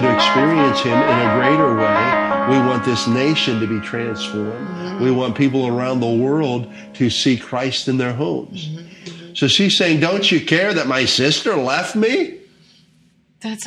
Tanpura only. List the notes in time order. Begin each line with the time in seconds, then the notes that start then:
Already playing: C#2 G#2 C#3
0.47 C#3
0.97 C#3
1.49 C#2
2.02 G#2
2.31 G#2
2.82 C#3
3.32 C#3
3.84 C#2
4.35 G#2